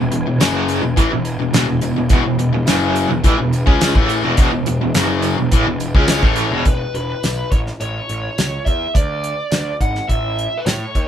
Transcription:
Already playing: E1 E2 B2 E4 B4 G#5
0.12 E1 E2 B2, closed hi-hat
0.26 E1 E2 B2
0.40 F#1 F#2 C#3 F#3, snare, closed hi-hat, tambourine
0.68 closed hi-hat, tambourine
0.83 E1 E2 B2
0.96 A1 A2 E3, kick, closed hi-hat
1.11 E1 E2 B2
1.25 closed hi-hat, tambourine
1.39 E1 E2 B2
1.53 E1 E2 B2, snare, closed hi-hat, tambourine
1.68 E1 E2 B2
1.81 E1 E2 B2, closed hi-hat, tambourine
1.95 E1 E2 B2
2.09 E1 E2 B2 E4 G#4 B4, kick, closed hi-hat, tambourine
2.24 E1 E2 B2
2.38 E1 E2 B2, closed hi-hat
2.52 E1 E2 B2
2.67 F#1 F#2 C#3 F#3, snare, closed hi-hat, tambourine
2.95 closed hi-hat, tambourine
3.09 E1 E2 B2
3.23 A1 A2 E3, kick, closed hi-hat
3.38 E1 E2 B2
3.52 closed hi-hat, tambourine
3.66 C#2 C#3 G#3 C#4, kick
3.81 snare, closed hi-hat, tambourine
3.95 A1 A2 E3 A3, kick
4.09 closed hi-hat, tambourine
4.23 E1 E2 B2
4.37 E1 E2 B2 E4 G#4 B4, kick, closed hi-hat, tambourine
4.52 E1 E2 B2
4.66 E1 E2 B2, closed hi-hat, tambourine
4.81 E1 E2 B2
4.94 F#1 F#2 C#3 F#3, snare, closed hi-hat, tambourine
5.22 closed hi-hat, tambourine
5.38 E1 E2 B2
5.52 A1 A2 E3, kick, closed hi-hat, tambourine
5.65 E1 E2 B2
5.80 closed hi-hat, tambourine
5.94 C#2 C#3 G#3 C#4, kick
6.08 C#5, snare, closed hi-hat, tambourine
6.23 A1 A2 E3 A3, kick
6.36 closed hi-hat, tambourine
6.50 E1 E2 B2
6.65 E1 B4, kick, closed hi-hat
6.94 E1 B4, closed hi-hat
7.23 B1, snare, closed hi-hat, tambourine
7.51 A1 C#5, kick, closed hi-hat
7.67 snare
7.80 A1 C#5, closed hi-hat
8.09 A1, closed hi-hat
8.38 C#2, snare, closed hi-hat, tambourine
8.65 E2 E5, kick, closed hi-hat
8.95 D2 D5, kick, closed hi-hat
9.24 closed hi-hat
9.52 D2, snare, closed hi-hat, tambourine
9.80 G#1 F#5, kick, closed hi-hat
9.95 snare
10.08 A1 E5, kick, closed hi-hat
10.39 closed hi-hat
10.58 B4
10.66 A2 C#5, snare, closed hi-hat, tambourine
10.95 D#2, kick, closed hi-hat

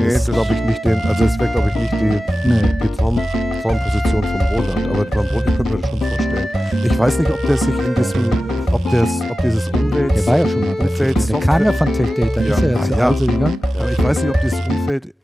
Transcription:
0.00 A4
0.15 A#1, bombo low, bombo rim, cowbell, long guiro
0.33 D4 F4 A#4 E5
0.50 D4 F4 A4, bombo rim, high conga, short guiro
0.68 bombo rim, short guiro
0.86 F2 F5, bombo rim, cowbell, long guiro
1.04 F2, high conga
1.21 A#1 D4 F4 A#4, bombo low, bombo rim, high conga, short guiro
1.39 D4 F4 A#4 F5, bombo rim, short guiro
1.57 A#1, bombo low, bombo rim, cowbell, long guiro
1.75 D4 F4 A#4 E5
1.92 D4 F4 A#4, bombo rim, high conga, short guiro
2.10 bombo rim, low conga, short guiro
2.28 F2 D5 D#5, bombo rim, cowbell, long guiro
2.46 F2, high conga
2.63 G1 D4 F4 A#4, bombo low, bombo rim, high conga, low conga, short guiro
2.81 D4 F4 A#4, bombo rim, short guiro
2.99 F1, bombo low, bombo rim, cowbell, long guiro
3.17 C4 F4 A4 E5
3.34 C4 F4 A4, bombo rim, high conga, short guiro
3.51 bombo rim, short guiro
3.69 C2 G5, bombo rim, cowbell, long guiro
3.73 F5
3.87 C2
4.05 F1 C4 F4 A4, bombo low, bombo rim, high conga, low timbale, short guiro
4.22 C4 F4 A4 F5, bombo rim, short guiro
4.40 F1, bombo low, bombo rim, cowbell, long guiro
4.58 C4 F4 A4 C5
4.76 C4 F4 A4, bombo rim, high conga, short guiro
4.94 bombo rim, low conga, short guiro
5.11 C2 D5, bombo rim, cowbell, long guiro
5.16 C5
5.30 C2
5.47 F1 C4 F4 A4, bombo low, bombo rim, high conga, low conga, short guiro
5.65 C4 F4 A4, bombo rim, short guiro
5.83 C2, bombo low, bombo rim, cowbell, long guiro
6.01 C4 E4 G4 D5
6.19 C4 E4 G4, bombo rim, high conga, short guiro
6.36 bombo rim, short guiro
6.54 G2 E5, bombo rim, cowbell, long guiro
6.72 G2 C5, high conga
6.90 C2 C4 E4 G4, bombo low, bombo rim, high conga, short guiro
7.07 C4 E4 G4 A#4, bombo rim, short guiro
7.25 C2, bombo low, bombo rim, cowbell, long guiro
7.43 C4 E4 G4
7.61 C4 E4 A#4, bombo rim, high conga, short guiro
7.79 C5, bombo rim, short guiro
7.96 G2 C5, bombo rim, cowbell, high timbale, long guiro
8.14 G2 C5, low timbale
8.32 C2 C4 E4 A#4, bombo low, bombo rim, high conga, low conga, low timbale, short guiro
8.49 C4 E4 G4, bombo rim, low timbale, short guiro
8.67 F2, bombo low, bombo rim, cowbell, long guiro
8.85 C4 F4 A4 G#5
9.02 C4 F4 A4, bombo rim, high conga, short guiro
9.20 F5, bombo rim, short guiro
9.38 F2 D#5, bombo rim, cowbell, long guiro
9.56 C5
9.74 C2 C4 F4 G#4 A4, bombo low, bombo rim, high conga, low timbale, short guiro
9.92 C4 F4 A4, bombo rim, short guiro
10.09 F2 A4, bombo low, bombo rim, cowbell, long guiro
10.27 C4 F4 A4
10.45 C4 F4 A4, bombo rim, high conga, short guiro
10.62 bombo rim, low conga, short guiro
10.80 F2, bombo rim, cowbell, long guiro
11.16 D2 C4 F4 A4, bombo low, bombo rim, high conga, low conga, low timbale, short guiro
11.33 C4 F4 A4, bombo rim, short guiro
11.51 C2 D5, bombo low, bombo rim, cowbell, long guiro
11.69 C4 E4 G4
11.86 C4 E4 G4 A4, bombo rim, high conga, short guiro
12.04 A4, bombo rim, short guiro
12.22 C2, bombo rim, cowbell, long guiro
12.39 C5, high conga
12.57 G2 C4 E4 G4, bombo low, bombo rim, high conga, low timbale, short guiro
12.75 C4 E4 G4, bombo rim, short guiro
12.92 C2, bombo low, bombo rim, cowbell, long guiro
13.11 C4 E4 G4
13.28 C4 E4 G4, bombo rim, high conga, short guiro
13.46 bombo rim, low conga, short guiro
13.63 C2, bombo rim, cowbell, long guiro
13.81 C5
13.99 E2 C4 E4 G4 A4, bombo low, bombo rim, high conga, low conga, low timbale, short guiro
14.16 C4 E4 G4 C5, bombo rim, short guiro
14.34 F2 D5, bombo low, bombo rim, cowbell, long guiro
14.52 C4 F4 A4 F5
14.69 C4 F4 A4 A5, bombo rim, high conga, short guiro

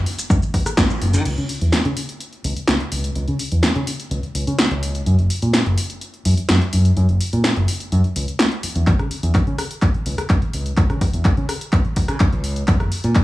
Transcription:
0.06 open hi-hat
0.19 closed hi-hat, shaker
0.30 F#2, kick, closed hi-hat, shaker
0.43 shaker
0.54 kick, open hi-hat
0.66 cross-stick, closed hi-hat, shaker
0.77 kick, snare, closed hi-hat, shaker
0.90 shaker
1.02 F#1, open hi-hat
1.14 D#3, closed hi-hat, shaker
1.25 C#2, closed hi-hat, crash
1.38 C#3, closed hi-hat
1.49 open hi-hat
1.61 E2, closed hi-hat
1.72 snare, closed hi-hat
1.85 C#3, closed hi-hat
1.97 open hi-hat
2.09 closed hi-hat
2.20 closed hi-hat
2.33 closed hi-hat
2.44 C#2, open hi-hat
2.57 muted fingered electric bass stroke, closed hi-hat
2.68 C#2, snare, closed hi-hat
2.80 closed hi-hat
2.92 C#2, open hi-hat
3.04 closed hi-hat
3.15 C#2, closed hi-hat
3.28 C#3, closed hi-hat
3.39 open hi-hat
3.52 E2, closed hi-hat
3.63 snare, closed hi-hat
3.76 C#3, closed hi-hat
3.87 open hi-hat
4.00 closed hi-hat
4.11 C#2, closed hi-hat
4.23 muted fingered electric bass stroke, closed hi-hat
4.35 C#2, open hi-hat
4.47 C#3, closed hi-hat
4.59 snare, closed hi-hat
4.71 C#2, closed hi-hat
4.83 open hi-hat
4.95 closed hi-hat
5.06 F#2, closed hi-hat
5.19 F#1, closed hi-hat
5.30 open hi-hat
5.42 A#2, closed hi-hat
5.53 snare, closed hi-hat
5.66 F#1, closed hi-hat
5.78 open hi-hat
5.90 closed hi-hat
6.01 closed hi-hat
6.14 closed hi-hat
6.25 F#2, open hi-hat
6.37 muted fingered electric bass stroke, closed hi-hat
6.49 F#2, snare, closed hi-hat
6.61 closed hi-hat
6.73 F#2, open hi-hat
6.85 closed hi-hat
6.97 F#2, closed hi-hat
7.09 F#1, closed hi-hat
7.21 open hi-hat
7.33 A#2, closed hi-hat
7.44 snare, closed hi-hat
7.56 F#1, closed hi-hat
7.68 open hi-hat
7.80 closed hi-hat
7.92 F#2, closed hi-hat
8.04 muted fingered electric bass stroke, closed hi-hat
8.16 C#2, open hi-hat
8.28 closed hi-hat
8.39 snare, closed hi-hat
8.52 closed hi-hat
8.63 muted fingered electric bass stroke, open hi-hat
8.76 E2, closed hi-hat
8.87 C#2, kick, clap, closed hi-hat
8.99 C#3, cross-stick, closed hi-hat
9.11 open hi-hat
9.23 E2, closed hi-hat
9.35 kick, clap, closed hi-hat
9.47 C#3, closed hi-hat
9.58 cross-stick, open hi-hat
9.71 closed hi-hat
9.82 kick, clap, closed hi-hat
9.94 closed hi-hat
10.06 C#2, open hi-hat
10.18 muted fingered electric bass stroke, cross-stick, closed hi-hat
10.30 C#2, kick, clap, closed hi-hat
10.42 closed hi-hat
10.53 C#2, open hi-hat
10.66 closed hi-hat
10.77 C#2, kick, clap, closed hi-hat
10.90 C#3, cross-stick, closed hi-hat
11.01 kick, open hi-hat
11.13 E2, closed hi-hat
11.25 kick, clap, closed hi-hat
11.37 C#3, closed hi-hat
11.49 cross-stick, open hi-hat
11.61 closed hi-hat
11.73 C#2, kick, clap, closed hi-hat
11.85 muted fingered electric bass stroke, closed hi-hat
11.96 C#2, kick, open hi-hat
12.08 C#3, cross-stick, closed hi-hat
12.20 kick, clap, closed hi-hat
12.32 C#2, closed hi-hat
12.44 open hi-hat
12.56 closed hi-hat
12.68 F#2, kick, clap, closed hi-hat
12.80 F#1, cross-stick, closed hi-hat
12.92 open hi-hat
13.04 A#2, closed hi-hat
13.15 kick, clap, closed hi-hat

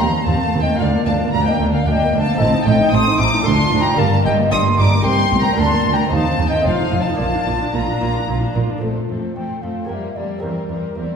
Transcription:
Already playing: C4 F4 A4
0.00 D#2 C4 A#5
0.14 A3
0.26 D#2 C4 F5 A5
0.41 A3
0.53 D#2 C4
0.62 D#5 G5
0.67 A3
0.76 A#3 F4 A#4 F5
0.80 D2 D4 D5 F5
0.94 A#3
1.06 D2 D4 F5 A5
1.20 A#3
1.32 D2 D4 F5 A#5
1.45 A#3 D#5 G5
1.60 D2 D4
1.72 A#3 D5 F5
1.86 D2 D4 F5 G5
1.91 D#5
2.01 A#3
2.13 D2 D4
2.21 F5 A5
2.27 A#3
2.35 C4 D#4 A4
2.39 A1 A2 C4 D#5 A5
2.54 D#4
2.66 A1 A2 C4 D#5 G5
2.80 D#4
2.92 A1 A2 C4 C6 D#6
3.06 D#4
3.18 A1 A2 C4 C6 D6
3.24 A#5
3.32 D#4
3.40 D4 F4 A4
3.45 D2 D4 A5 C6
3.58 F4
3.71 D2 D4
3.81 G5 A#5
3.85 F4
3.94 D4 G4 A#4
3.98 G1 G2 G3 F5 A5
4.12 A#3
4.24 G1 G2 G3 D#5 G5
4.38 A#3
4.51 G1 G2 G3 C6 D#6
4.65 A#3
4.78 G1 G2 G3 C6 D6
4.82 A#5
4.91 A#3
5.00 D#4 G4 A#4 G5 C6
5.04 C2 C4 C6
5.18 A#3
5.32 C2 C4
5.40 G5 A#5
5.46 A#3
5.53 D4 F4 A#4
5.57 D2 D4 A5 C6
5.72 A#3
5.84 D2 D4
5.93 G5 A#5
5.99 A#3
6.07 C4 D#4 C5
6.11 D#2 D#4 F5 A5
6.26 C4
6.38 D#2 D#4
6.47 D#5 G5
6.52 C4
6.61 A3 D#4 C5
6.65 F1 F2 F4 C5 F5
6.79 D#4
6.92 F1 F2 F4
7.01 F5 A5
7.06 D#4
7.15 A#3 D4 D5 A5
7.20 A#1 A#2 F4 F5
7.33 D4
7.47 A#1 A#2 F4
7.61 D4
7.73 A#1 A#2 F4 F5 A#5
7.88 D4
8.01 A#1 A#2 F4
8.15 D4
8.28 A#1 A#2 F4
8.42 D4
8.55 A#1 A#2 F4
8.70 D4
8.78 A3 F4 A4 C5
8.82 F2 A3 C4
9.09 F2 A3 C4 A4 C5
9.35 F2 A3 C4 A4 G5
9.62 F2 A3 C4 A4 F5
9.85 A#3 G4 A#4
9.89 F2 G3 A#4 E5 G5
10.16 F2 G3 A#3 A#4 D5
10.38 G3 C4 G4 A#4
10.42 E2 C4 A#4 C5
10.69 E2 G3 C4 A#4
10.95 E2 G3 C4 A#4 C5

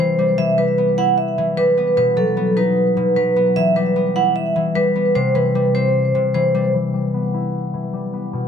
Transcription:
Already playing: C3 G3 C4 E4
0.00 E3 C5
0.19 G3
0.38 E3 E5
0.58 G3 B4
0.78 B3
0.98 E4 F#5
1.18 E5
1.38 E3
1.57 G3 B4
1.78 B3
1.97 B2 B4
2.17 F#3 A4
2.37 B3
2.57 D#4 B4
2.97 B2
3.16 F#3 B4
3.36 B3
3.56 E3 E5
3.76 G3 B4
3.96 B3
4.16 E4 F#5
4.36 E5
4.56 E3
4.75 G3 B4
4.96 B3
5.15 C3 C5
5.35 E3 B4
5.55 G3
5.75 C4 C5
6.15 C3
6.34 E3 C5
6.55 G3
6.74 E3
6.94 G3
7.14 B3
7.34 E4
7.74 E3
7.93 G3
8.13 B3
8.33 B2

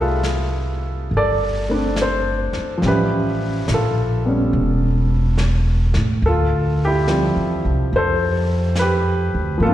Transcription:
Already playing: C2 G3 A3 D4 G4 G#4 B4 E5
0.01 F4 A4
0.23 snare, hi-hat pedal
1.11 G1, brush sweep
1.17 A4 D5
1.69 A3 C4 D4
1.96 snare, hi-hat pedal
2.02 A4 C5
2.53 muted upright bass stroke, snare
2.78 F3 G3
2.82 A1 C#4, brush sweep, snare
2.86 G4 B4 E5
3.68 A#1, snare, hi-hat pedal
3.73 F4 A4
4.25 G3 B3 C#4
4.53 E1, brush sweep
5.38 snare, hi-hat pedal
5.94 A2, snare
6.22 D2, brush sweep
6.26 F4 A4
6.85 E4 G4
7.08 F3 G3 C4 E4, snare, hi-hat pedal
7.36 E2
7.65 C2
7.92 F2, brush sweep
7.96 A4 C5
8.76 B4, snare, hi-hat pedal
8.81 G4
9.35 D2
9.58 G2 F3 A3, brush sweep
9.63 A#3 F4 A4
9.69 D4

